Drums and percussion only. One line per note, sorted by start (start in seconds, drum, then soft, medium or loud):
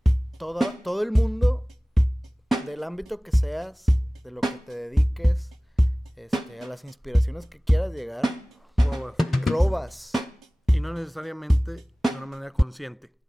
0.06 kick loud
0.06 closed hi-hat medium
0.33 closed hi-hat medium
0.61 snare medium
0.61 closed hi-hat medium
0.88 closed hi-hat medium
1.15 kick medium
1.15 closed hi-hat medium
1.42 kick medium
1.42 closed hi-hat medium
1.69 closed hi-hat medium
1.97 kick loud
1.97 closed hi-hat medium
2.24 closed hi-hat medium
2.51 snare loud
2.51 closed hi-hat medium
2.79 closed hi-hat medium
3.05 closed hi-hat medium
3.33 kick medium
3.33 closed hi-hat medium
3.61 closed hi-hat soft
3.88 kick loud
3.88 closed hi-hat medium
4.15 closed hi-hat medium
4.43 snare loud
4.43 closed hi-hat medium
4.70 closed hi-hat medium
4.97 kick medium
4.97 closed hi-hat medium
5.24 kick medium
5.24 closed hi-hat medium
5.51 closed hi-hat medium
5.78 kick loud
5.78 closed hi-hat medium
6.05 closed hi-hat medium
6.33 snare loud
6.33 closed hi-hat medium
6.61 snare soft
6.61 closed hi-hat medium
6.88 closed hi-hat medium
7.15 kick medium
7.15 closed hi-hat medium
7.42 closed hi-hat soft
7.69 kick loud
7.69 closed hi-hat medium
7.97 closed hi-hat medium
8.23 snare loud
8.23 closed hi-hat medium
8.51 closed hi-hat medium
8.78 kick medium
8.78 snare soft
8.92 snare medium
9.19 mid tom medium
9.33 mid tom medium
9.47 floor tom medium
9.60 kick medium
9.60 closed hi-hat medium
9.87 closed hi-hat medium
10.14 snare loud
10.14 closed hi-hat medium
10.42 closed hi-hat medium
10.69 kick loud
10.69 closed hi-hat medium
10.96 closed hi-hat medium
11.23 closed hi-hat medium
11.50 kick loud
11.50 closed hi-hat medium
11.77 closed hi-hat medium
12.04 snare loud
12.04 closed hi-hat medium
12.32 closed hi-hat medium
12.59 kick loud
12.59 closed hi-hat medium